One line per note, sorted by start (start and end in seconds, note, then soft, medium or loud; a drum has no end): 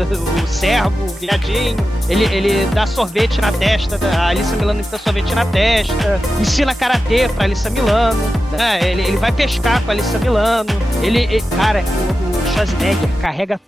0.00 0.24 G1 loud
0.14 open hi-hat loud
0.14 shaker medium
0.26 0.59 G1 loud
0.26 0.58 D4 medium
0.26 0.58 G4 medium
0.26 0.58 A#4 medium
0.26 shaker soft
0.37 kick loud
0.37 clap loud
0.37 shaker soft
0.61 0.82 G1 loud
0.61 0.79 D4 medium
0.61 0.78 G4 medium
0.61 0.79 D5 medium
0.61 open hi-hat loud
0.61 shaker medium
0.73 shaker soft
0.84 1.00 G1 loud
0.84 1.02 D4 loud
0.84 1.02 G4 medium
0.84 1.02 C5 loud
0.84 kick loud
0.84 shaker soft
1.08 open hi-hat loud
1.08 shaker medium
1.20 shaker soft
1.31 kick loud
1.31 clap loud
1.31 shaker soft
1.43 1.76 G1 loud
1.43 1.61 D4 medium
1.43 1.61 G4 medium
1.43 1.61 A#4 loud
1.55 cross-stick medium
1.55 open hi-hat loud
1.55 shaker medium
1.67 cross-stick medium
1.67 shaker soft
1.78 2.11 A#1 loud
1.78 1.96 C4 medium
1.78 1.96 D4 medium
1.78 1.96 F4 medium
1.78 1.96 A#4 medium
1.78 1.96 D5 medium
1.78 kick loud
1.78 shaker soft
2.02 open hi-hat loud
2.02 shaker medium
2.13 2.46 A#1 medium
2.13 2.46 C4 medium
2.13 2.46 D4 medium
2.13 2.46 F4 medium
2.13 2.46 A#4 medium
2.13 2.46 D5 medium
2.13 shaker soft
2.25 kick loud
2.25 clap loud
2.25 shaker soft
2.49 2.70 A#1 loud
2.49 2.66 C4 medium
2.49 2.66 D4 medium
2.49 2.66 F4 medium
2.49 2.66 A#4 medium
2.49 2.66 G5 medium
2.49 open hi-hat loud
2.49 shaker medium
2.61 shaker soft
2.72 2.87 A#1 loud
2.72 2.90 C4 loud
2.72 2.90 D4 medium
2.72 2.90 F4 medium
2.72 2.90 A#4 medium
2.72 2.90 F5 loud
2.72 kick loud
2.72 shaker soft
2.95 open hi-hat loud
2.95 shaker medium
3.07 shaker soft
3.19 kick loud
3.19 clap loud
3.19 shaker soft
3.31 3.63 A#1 loud
3.31 3.48 C4 medium
3.31 3.48 D4 medium
3.31 3.48 F4 medium
3.31 3.48 A#4 medium
3.31 3.48 D5 loud
3.31 cross-stick medium
3.42 open hi-hat loud
3.42 shaker medium
3.54 cross-stick medium
3.54 shaker soft
3.66 3.99 F1 loud
3.66 3.83 C4 medium
3.66 3.83 D#4 medium
3.66 3.83 F4 medium
3.66 3.83 A4 medium
3.66 3.83 D#5 medium
3.66 kick loud
3.66 shaker soft
3.89 open hi-hat loud
3.89 shaker medium
4.01 4.34 F1 loud
4.01 4.33 C4 medium
4.01 4.33 D#4 medium
4.01 4.33 F4 medium
4.01 4.33 A4 medium
4.01 4.33 D#5 medium
4.01 shaker soft
4.12 kick loud
4.12 clap loud
4.12 shaker soft
4.36 4.57 F1 loud
4.36 4.54 C4 medium
4.36 4.54 D#4 medium
4.36 4.54 F4 medium
4.36 4.54 A4 medium
4.36 4.54 G5 medium
4.36 cross-stick medium
4.36 open hi-hat loud
4.36 shaker medium
4.48 shaker soft
4.60 4.75 F1 loud
4.60 4.77 C4 loud
4.60 4.77 D#4 medium
4.60 4.77 F4 medium
4.60 4.77 A4 medium
4.60 4.77 F5 loud
4.60 kick loud
4.60 shaker soft
4.83 open hi-hat loud
4.83 shaker medium
4.95 clap soft
4.95 shaker soft
5.06 kick loud
5.06 clap loud
5.06 shaker soft
5.18 5.51 F2 loud
5.18 5.36 C4 medium
5.18 5.36 D#4 medium
5.18 5.36 F4 medium
5.18 5.36 A4 medium
5.18 5.36 D#5 medium
5.30 cross-stick medium
5.30 open hi-hat loud
5.30 shaker medium
5.42 cross-stick medium
5.42 shaker soft
5.53 5.86 D#1 loud
5.53 5.71 D#4 medium
5.53 5.71 F4 medium
5.53 5.71 A#4 medium
5.53 kick loud
5.53 shaker soft
5.77 open hi-hat loud
5.77 shaker medium
5.88 6.21 D#1 loud
5.88 6.21 D#4 medium
5.88 6.21 F4 medium
5.88 6.21 A#4 medium
5.88 shaker soft
6.00 kick loud
6.00 clap loud
6.00 shaker soft
6.24 6.45 D#1 loud
6.24 6.41 D#4 medium
6.24 6.41 F4 medium
6.24 6.41 D#5 medium
6.24 cross-stick medium
6.24 open hi-hat loud
6.24 shaker medium
6.36 shaker soft
6.47 6.62 D#1 loud
6.47 6.64 D#4 loud
6.47 6.64 F4 medium
6.47 6.64 C5 loud
6.47 kick loud
6.47 shaker soft
6.70 open hi-hat loud
6.70 shaker medium
6.82 shaker soft
6.94 kick loud
6.94 clap loud
6.94 shaker soft
7.06 7.38 D#1 loud
7.06 7.23 D#4 medium
7.06 7.23 F4 medium
7.06 7.23 A#4 loud
7.06 cross-stick medium
7.17 open hi-hat loud
7.17 shaker medium
7.29 cross-stick medium
7.29 shaker soft
7.41 7.74 G1 loud
7.41 7.58 D4 medium
7.41 7.58 G4 medium
7.41 7.58 A#4 medium
7.41 kick loud
7.41 shaker soft
7.64 open hi-hat loud
7.64 shaker medium
7.76 8.09 G1 loud
7.76 8.08 D4 medium
7.76 8.08 G4 medium
7.76 8.08 A#4 medium
7.76 shaker soft
7.88 kick loud
7.88 clap loud
7.88 shaker soft
8.11 8.32 G1 loud
8.11 8.29 D4 medium
8.11 8.29 G4 medium
8.11 8.29 D5 medium
8.11 open hi-hat loud
8.11 shaker medium
8.23 shaker soft
8.34 8.50 G1 loud
8.34 8.52 D4 loud
8.34 8.52 G4 medium
8.34 8.52 C5 loud
8.34 kick loud
8.34 shaker soft
8.58 open hi-hat loud
8.58 shaker medium
8.70 shaker soft
8.81 kick loud
8.81 clap loud
8.81 shaker soft
8.93 9.26 G1 loud
8.93 9.11 D4 medium
8.93 9.11 G4 medium
8.93 9.11 A#4 loud
9.05 cross-stick medium
9.05 open hi-hat loud
9.05 shaker medium
9.16 cross-stick medium
9.16 shaker soft
9.28 9.61 A#1 loud
9.28 9.46 C4 medium
9.28 9.46 D4 medium
9.28 9.46 F4 medium
9.28 9.46 A#4 medium
9.28 9.46 D5 medium
9.28 kick loud
9.28 shaker soft
9.52 open hi-hat loud
9.52 shaker medium
9.63 9.96 A#1 loud
9.63 9.96 C4 medium
9.63 9.96 D4 medium
9.63 9.96 F4 medium
9.63 9.96 A#4 medium
9.63 9.96 D5 medium
9.63 shaker soft
9.75 kick loud
9.75 clap loud
9.75 shaker soft
9.99 10.20 A#1 loud
9.99 10.16 C4 medium
9.99 10.16 D4 medium
9.99 10.16 F4 medium
9.99 10.16 A#4 medium
9.99 10.16 G5 medium
9.99 cross-stick medium
9.99 open hi-hat loud
9.99 shaker medium
10.10 shaker soft
10.22 10.37 A#1 loud
10.22 10.39 C4 loud
10.22 10.39 D4 medium
10.22 10.39 F4 medium
10.22 10.39 A#4 medium
10.22 10.40 F5 loud
10.22 kick loud
10.22 shaker soft
10.45 open hi-hat loud
10.45 shaker medium
10.57 shaker soft
10.69 kick loud
10.69 clap loud
10.69 shaker soft
10.80 11.13 A#1 loud
10.80 10.98 C4 medium
10.80 10.98 D4 medium
10.80 10.98 F4 medium
10.80 10.98 A#4 medium
10.80 10.98 D5 loud
10.80 cross-stick medium
10.92 open hi-hat loud
10.92 shaker medium
11.04 cross-stick medium
11.04 shaker soft
11.16 11.49 F1 loud
11.16 11.33 C4 medium
11.16 11.33 D#4 medium
11.16 11.33 F4 medium
11.16 11.33 A4 medium
11.16 11.33 D#5 medium
11.16 kick loud
11.16 shaker soft
11.39 open hi-hat loud
11.39 shaker medium
11.51 11.84 F1 loud
11.51 11.83 C4 medium
11.51 11.83 D#4 medium
11.51 11.83 F4 medium
11.51 11.83 A4 medium
11.51 11.83 D#5 medium
11.51 shaker soft
11.63 kick loud
11.63 clap loud
11.63 shaker soft
11.86 12.07 F1 loud
11.86 12.04 C4 medium
11.86 12.04 D#4 medium
11.86 12.04 F4 medium
11.86 12.04 A4 medium
11.86 12.04 G5 medium
11.86 open hi-hat loud
11.86 shaker medium
11.98 shaker soft
12.09 12.31 F1 loud
12.09 12.27 C4 loud
12.09 12.27 D#4 medium
12.09 12.27 F4 medium
12.09 12.27 A4 medium
12.09 12.27 F5 loud
12.09 kick loud
12.09 shaker soft
12.33 12.42 F1 loud
12.33 12.43 C4 medium
12.33 12.43 D#4 medium
12.33 12.43 F4 medium
12.33 12.43 A4 medium
12.33 12.43 D5 loud
12.33 open hi-hat loud
12.33 shaker medium
12.45 12.66 F1 loud
12.45 12.62 C4 medium
12.45 12.62 D#4 medium
12.45 12.62 F4 medium
12.45 12.62 A4 medium
12.45 12.62 F5 loud
12.45 clap soft
12.45 shaker soft
12.56 kick loud
12.56 snare medium
12.56 clap loud
12.56 shaker soft
12.68 13.01 F2 loud
12.68 13.00 C4 medium
12.68 13.00 D#4 medium
12.68 13.00 F4 medium
12.68 13.00 A4 medium
12.68 13.00 F5 medium
12.68 snare medium
12.80 snare medium
12.80 open hi-hat loud
12.80 shaker medium
12.92 snare medium
12.92 shaker soft
13.03 13.26 D#1 loud
13.03 13.21 D#4 medium
13.03 13.21 F4 medium
13.03 13.21 A#4 medium
13.03 kick loud
13.03 ride medium
13.03 shaker soft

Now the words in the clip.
o servo, o viadinho. Ele, ele dá sorvete na testa, a Alissa Milano dá sorvete na testa. Ensina karatê pra Alissa Milano, né? Ele, ele vai pescar com a Alissa Milano. Ele, ele- cara, o, o Schwarzenegger carrega